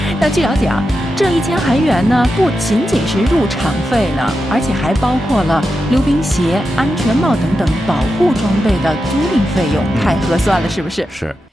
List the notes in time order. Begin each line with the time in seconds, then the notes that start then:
Already playing: G1 G2 D3 G3
0.21 G1, snare, closed hi-hat
0.56 G1, kick, closed hi-hat
0.88 A1 F2 C3 F3, kick, closed hi-hat
1.24 A1, closed hi-hat
1.57 A1, snare, closed hi-hat
1.90 A1, closed hi-hat
2.24 A1 A2 E3 A3, kick, closed hi-hat
2.59 closed hi-hat
2.92 A1, snare, closed hi-hat
3.25 C2 C3 G3 C4, kick, closed hi-hat
3.60 C2, closed hi-hat
3.93 G1, closed hi-hat
4.27 C2, snare, closed hi-hat
4.62 F#1, closed hi-hat
4.95 G1 G2 D3 G3, kick, closed hi-hat
5.29 G1, closed hi-hat
5.63 G1, snare, closed hi-hat
5.97 G1, kick, closed hi-hat
6.30 A1 F2 C3 F3, kick, closed hi-hat
6.65 A1, closed hi-hat
6.99 A1, snare, closed hi-hat
7.33 A1, closed hi-hat
7.66 A1 A2 E3 A3, kick, closed hi-hat
8.01 kick, closed hi-hat
8.34 B1, snare, closed hi-hat
8.67 C2 C3 G3 C4, kick, closed hi-hat
9.04 C2, snare
9.21 snare
9.37 G1
9.55 snare
9.71 C2, mid tom
10.05 G1, floor tom
10.23 snare
10.37 A1 A2 E3 A3, kick, crash